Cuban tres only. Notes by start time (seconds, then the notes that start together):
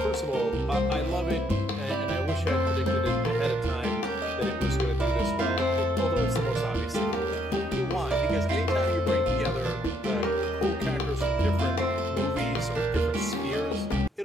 Already playing: A#4
0.33 G4
0.72 C4
1.11 E4
1.50 C5
1.89 E4
2.09 G4
2.48 C4
2.67 A4
3.06 F4
3.44 D4
3.83 G4
4.22 D#5
4.61 G4
5.00 E4
5.39 F4
5.58 C4
5.78 A4
6.16 F4
6.55 D4
6.94 G4
7.33 D#5
7.72 G4
8.11 E4
8.49 F4
8.68 C4
8.88 A4
9.26 F4
9.65 D4
10.04 G4
10.43 D#5
10.81 G4
11.20 E4
11.59 F4
11.78 C4
11.98 A4
12.36 F4
12.75 D4
13.14 G4
13.53 D#5
13.92 G4